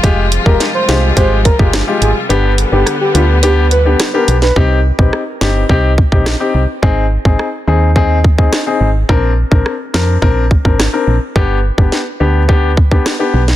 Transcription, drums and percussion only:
0.04 kick, closed hi-hat
0.32 closed hi-hat
0.46 kick
0.60 snare, closed hi-hat
0.89 snare, closed hi-hat
1.17 kick, closed hi-hat
1.45 kick, closed hi-hat
1.59 kick
1.73 cross-stick, snare, closed hi-hat
2.02 closed hi-hat
2.30 closed hi-hat
2.58 closed hi-hat
2.86 cross-stick, closed hi-hat
3.15 closed hi-hat
3.43 closed hi-hat
3.71 closed hi-hat
4.00 cross-stick, snare, closed hi-hat
4.28 closed hi-hat
4.42 snare
4.56 kick
4.99 kick
5.13 cross-stick
5.41 snare
5.69 kick
5.98 kick
6.12 kick
6.26 cross-stick, snare
6.83 kick
7.25 kick
7.39 cross-stick
7.96 kick
8.24 kick
8.38 kick
8.53 cross-stick, snare
9.09 kick
9.52 kick
9.66 cross-stick
9.94 snare
10.22 kick
10.51 kick
10.65 kick
10.80 cross-stick, snare
11.36 kick
11.78 kick
11.92 snare
12.49 kick
12.77 kick
12.91 kick
13.06 cross-stick, snare
13.48 snare

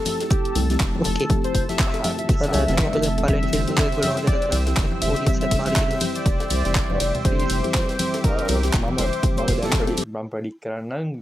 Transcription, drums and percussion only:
0.05 closed hi-hat, open hi-hat, high conga
0.20 snare, closed hi-hat, high bongo
0.30 kick, closed hi-hat
0.45 closed hi-hat
0.55 closed hi-hat, open hi-hat, high bongo, high conga
0.70 snare, closed hi-hat
0.80 kick, snare, clap, closed hi-hat
0.95 high conga
1.04 closed hi-hat, open hi-hat, high bongo, low conga
1.20 closed hi-hat
1.29 kick, closed hi-hat, high conga
1.44 closed hi-hat, high bongo
1.55 kick, closed hi-hat, open hi-hat
1.69 snare, closed hi-hat, high conga
1.79 kick, snare, clap, closed hi-hat
1.94 snare, closed hi-hat, high bongo
2.04 closed hi-hat, open hi-hat, high conga
2.18 closed hi-hat
2.29 kick, closed hi-hat, high bongo
2.43 snare, closed hi-hat
2.53 closed hi-hat, open hi-hat, high conga
2.68 snare, closed hi-hat
2.78 kick, snare, clap, closed hi-hat, high bongo
2.93 closed hi-hat, high conga
3.02 snare, closed hi-hat, open hi-hat
3.18 closed hi-hat, high bongo, low conga
3.28 kick, closed hi-hat, high bongo, high conga
3.43 closed hi-hat
3.53 closed hi-hat, open hi-hat, ride
3.67 closed hi-hat, high conga
3.77 kick, snare, clap, closed hi-hat, high bongo
3.92 snare, closed hi-hat
4.03 closed hi-hat, open hi-hat, ride, high conga
4.17 snare, closed hi-hat, high bongo
4.27 kick, closed hi-hat
4.42 closed hi-hat
4.51 closed hi-hat, open hi-hat, ride, high conga
4.67 snare, closed hi-hat, high bongo
4.77 kick, snare, clap, closed hi-hat
4.91 high conga
5.01 closed hi-hat, open hi-hat, ride, high bongo, low conga
5.16 closed hi-hat
5.26 kick, closed hi-hat, high conga
5.41 closed hi-hat
5.51 kick, closed hi-hat, open hi-hat, ride, high bongo
5.66 snare, closed hi-hat, high conga
5.75 kick, snare, clap, closed hi-hat
5.91 snare, closed hi-hat, high bongo
6.00 closed hi-hat, open hi-hat, ride, high conga
6.15 closed hi-hat
6.26 kick, closed hi-hat
6.39 snare, closed hi-hat, high bongo
6.50 closed hi-hat, open hi-hat, ride, high conga
6.64 snare, closed hi-hat
6.75 kick, snare, clap, closed hi-hat, high bongo
6.90 high conga
7.00 snare, closed hi-hat, open hi-hat, ride
7.15 closed hi-hat, low conga
7.25 kick, closed hi-hat, high bongo, high conga
7.39 closed hi-hat
7.50 closed hi-hat, open hi-hat, ride
7.64 closed hi-hat, high bongo, high conga
7.74 kick, snare, clap, closed hi-hat
7.89 snare, closed hi-hat
7.99 closed hi-hat, open hi-hat, ride, high conga
8.14 snare, closed hi-hat, high bongo
8.24 kick, closed hi-hat
8.39 closed hi-hat
8.48 closed hi-hat, open hi-hat, ride, high bongo, high conga
8.63 snare, closed hi-hat
8.73 kick, snare, clap, closed hi-hat
8.88 high conga
8.98 closed hi-hat, open hi-hat, ride, high bongo, low conga
9.13 closed hi-hat
9.23 kick, closed hi-hat, high conga
9.37 closed hi-hat, high bongo
9.48 kick, closed hi-hat, open hi-hat, ride
9.62 snare, closed hi-hat, high conga
9.72 kick, snare, clap, closed hi-hat
9.87 snare, closed hi-hat, high bongo
9.97 closed hi-hat, open hi-hat, ride, high conga

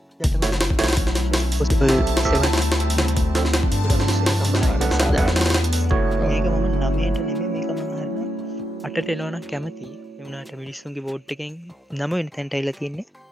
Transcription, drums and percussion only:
0.24 kick, open hi-hat
0.42 snare, open hi-hat
0.52 snare
0.61 snare, open hi-hat
0.70 kick
0.79 snare, open hi-hat
0.84 snare, open hi-hat
0.88 snare, open hi-hat
0.93 snare, open hi-hat
0.97 kick, open hi-hat
1.07 snare
1.15 snare, open hi-hat
1.34 snare, open hi-hat
1.52 open hi-hat
1.70 kick, open hi-hat
1.89 snare, open hi-hat
1.98 kick
2.07 open hi-hat
2.17 snare, open hi-hat
2.25 kick
2.35 open hi-hat
2.43 snare, open hi-hat
2.53 snare, open hi-hat
2.58 snare, open hi-hat
2.62 open hi-hat
2.72 snare, open hi-hat
2.80 closed hi-hat
2.90 open hi-hat
2.98 snare, open hi-hat
3.08 closed hi-hat
3.17 kick, open hi-hat
3.35 snare, open hi-hat
3.45 snare
3.54 snare, open hi-hat
3.63 kick
3.72 open hi-hat
3.90 kick, open hi-hat
4.00 snare
4.08 snare, open hi-hat
4.26 snare, open hi-hat
4.45 open hi-hat
4.55 snare
4.63 kick, open hi-hat
4.81 open hi-hat
4.91 snare
5.00 snare, open hi-hat
5.09 kick
5.18 kick, open hi-hat
5.28 snare
5.36 snare, open hi-hat
5.41 snare, open hi-hat
5.46 snare, open hi-hat
5.50 snare, open hi-hat
5.54 snare, open hi-hat
5.64 closed hi-hat
5.73 open hi-hat
5.91 kick

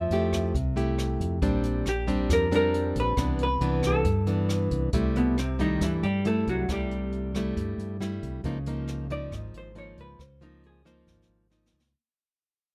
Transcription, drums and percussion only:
0.11 closed hi-hat
0.33 kick, cross-stick, closed hi-hat
0.55 kick, closed hi-hat
0.77 closed hi-hat
0.98 cross-stick, closed hi-hat
1.20 kick, closed hi-hat
1.42 kick, closed hi-hat
1.63 closed hi-hat
1.86 cross-stick, closed hi-hat
2.08 kick, closed hi-hat
2.30 kick, cross-stick, closed hi-hat
2.52 closed hi-hat
2.74 closed hi-hat
2.95 kick, closed hi-hat
3.17 kick, cross-stick, closed hi-hat
3.39 closed hi-hat
3.61 closed hi-hat
3.83 kick, cross-stick, closed hi-hat
4.05 kick, closed hi-hat
4.27 closed hi-hat
4.49 cross-stick, closed hi-hat
4.71 kick, closed hi-hat
4.93 kick, closed hi-hat
5.16 closed hi-hat
5.38 cross-stick, closed hi-hat
5.59 kick, closed hi-hat
5.81 kick, cross-stick, closed hi-hat
6.03 closed hi-hat
6.25 closed hi-hat
6.47 kick, closed hi-hat
6.69 kick, cross-stick, closed hi-hat
6.91 closed hi-hat
7.12 closed hi-hat
7.35 kick, cross-stick, closed hi-hat
7.57 kick, closed hi-hat
7.79 closed hi-hat
8.01 cross-stick, closed hi-hat
8.22 kick, closed hi-hat
8.44 kick, closed hi-hat
8.66 closed hi-hat
8.87 cross-stick, closed hi-hat
9.10 kick, closed hi-hat
9.32 kick, cross-stick, closed hi-hat
9.54 closed hi-hat
9.75 closed hi-hat
9.97 kick, closed hi-hat
10.19 kick, cross-stick, closed hi-hat
10.42 closed hi-hat
10.63 closed hi-hat
10.85 kick, cross-stick, closed hi-hat
11.07 kick, snare
11.22 snare
11.51 snare
11.66 snare
11.80 snare

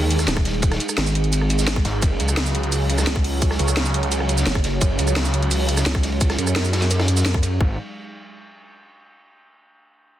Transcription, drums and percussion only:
0.11 closed hi-hat, ride, shaker
0.19 cross-stick, snare, closed hi-hat, shaker
0.28 snare, closed hi-hat, ride, shaker
0.37 kick, cross-stick
0.45 snare, closed hi-hat, ride
0.54 ride
0.62 kick, closed hi-hat, ride, shaker
0.72 cross-stick, snare, closed hi-hat
0.80 closed hi-hat, ride, shaker
0.89 cross-stick, shaker
0.97 snare, closed hi-hat, ride
1.06 ride, shaker
1.15 closed hi-hat, ride
1.24 closed hi-hat
1.33 closed hi-hat, ride, shaker
1.41 cross-stick
1.50 closed hi-hat, ride, shaker
1.58 snare, closed hi-hat, shaker
1.67 snare, closed hi-hat, ride, shaker
1.76 kick, cross-stick
1.85 snare, closed hi-hat, ride
2.02 kick, closed hi-hat, ride, shaker
2.20 closed hi-hat, ride, shaker
2.29 cross-stick, shaker
2.37 snare, closed hi-hat, ride
2.46 snare, shaker
2.55 closed hi-hat, ride
2.63 closed hi-hat
2.72 closed hi-hat, open hi-hat, shaker
2.89 closed hi-hat, ride, shaker
2.98 cross-stick, snare, closed hi-hat, shaker
3.07 snare, closed hi-hat, ride, shaker
3.16 kick, cross-stick
3.24 closed hi-hat, open hi-hat
3.42 kick, closed hi-hat, ride, shaker
3.51 cross-stick, snare
3.59 closed hi-hat, ride, shaker
3.68 cross-stick, shaker
3.77 snare, closed hi-hat, ride
3.85 ride, shaker
3.94 closed hi-hat, ride
4.03 closed hi-hat
4.12 closed hi-hat, ride, shaker
4.20 cross-stick
4.29 closed hi-hat, ride, shaker
4.38 snare, closed hi-hat, shaker
4.46 snare, closed hi-hat, ride, shaker
4.55 kick, cross-stick
4.64 snare, closed hi-hat, ride
4.81 kick, closed hi-hat, ride, shaker
4.99 closed hi-hat, ride, shaker
5.08 cross-stick, shaker
5.16 snare, closed hi-hat, ride
5.25 snare, shaker
5.34 closed hi-hat, ride
5.42 closed hi-hat
5.51 closed hi-hat, open hi-hat, shaker
5.68 closed hi-hat, ride, shaker
5.77 cross-stick, snare, closed hi-hat, shaker
5.86 snare, closed hi-hat, ride, shaker
5.95 kick, cross-stick
6.03 snare, closed hi-hat, ride
6.12 ride
6.21 kick, closed hi-hat, ride, shaker
6.29 cross-stick, snare, closed hi-hat
6.38 closed hi-hat, ride, shaker
6.47 cross-stick, shaker
6.56 snare, closed hi-hat, ride
6.64 ride, shaker
6.73 snare, closed hi-hat, ride
6.82 snare, closed hi-hat, shaker
6.90 snare, closed hi-hat, ride, shaker
6.99 cross-stick, snare, ride
7.08 closed hi-hat, shaker
7.17 snare, closed hi-hat, ride, shaker
7.26 snare, closed hi-hat, shaker
7.34 kick, cross-stick
7.43 closed hi-hat, ride, shaker
7.61 kick

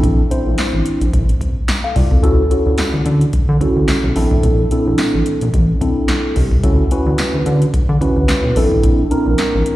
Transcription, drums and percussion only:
0.03 kick, closed hi-hat
0.31 closed hi-hat
0.58 snare, clap, closed hi-hat, tambourine
0.86 closed hi-hat
1.01 closed hi-hat
1.13 kick, closed hi-hat
1.29 closed hi-hat
1.41 kick, closed hi-hat
1.68 snare, clap, closed hi-hat, tambourine
1.96 kick, open hi-hat
2.11 kick
2.23 kick, closed hi-hat
2.51 closed hi-hat
2.78 snare, clap, closed hi-hat, tambourine
3.06 closed hi-hat
3.21 closed hi-hat
3.33 kick, closed hi-hat
3.61 kick, closed hi-hat
3.88 snare, clap, closed hi-hat, tambourine
4.16 open hi-hat
4.31 kick
4.43 kick, closed hi-hat
4.71 closed hi-hat
4.98 snare, clap, closed hi-hat, tambourine
5.26 closed hi-hat
5.41 closed hi-hat
5.54 kick, closed hi-hat
5.81 kick, closed hi-hat
6.08 snare, clap, closed hi-hat, tambourine
6.36 kick, open hi-hat
6.51 kick
6.64 kick, closed hi-hat
6.91 closed hi-hat
7.18 snare, clap, closed hi-hat, tambourine
7.46 closed hi-hat
7.62 closed hi-hat
7.74 kick, closed hi-hat
8.01 kick, closed hi-hat
8.28 snare, clap, closed hi-hat, tambourine
8.56 open hi-hat
8.72 kick
8.83 kick, closed hi-hat
9.11 closed hi-hat
9.38 snare, clap, closed hi-hat, tambourine
9.66 closed hi-hat

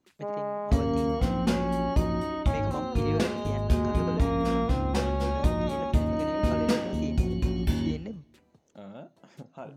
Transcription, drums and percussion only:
0.72 kick, closed hi-hat
0.97 closed hi-hat
1.21 kick, snare, closed hi-hat
1.47 snare, closed hi-hat
1.72 closed hi-hat
1.96 kick, closed hi-hat
2.21 closed hi-hat
2.46 kick, closed hi-hat
2.70 closed hi-hat
2.95 kick, closed hi-hat
3.20 snare, closed hi-hat
3.44 closed hi-hat
3.69 kick, snare, closed hi-hat
3.95 kick, closed hi-hat
4.20 kick, closed hi-hat
4.44 snare, closed hi-hat
4.69 kick, snare, closed hi-hat
4.94 snare, closed hi-hat
5.20 snare, closed hi-hat
5.44 kick, closed hi-hat
5.69 closed hi-hat
5.93 kick, closed hi-hat
6.19 closed hi-hat
6.43 kick, snare, closed hi-hat
6.68 snare, closed hi-hat
6.93 closed hi-hat
7.17 kick, closed hi-hat
7.42 kick, closed hi-hat
7.67 kick, crash

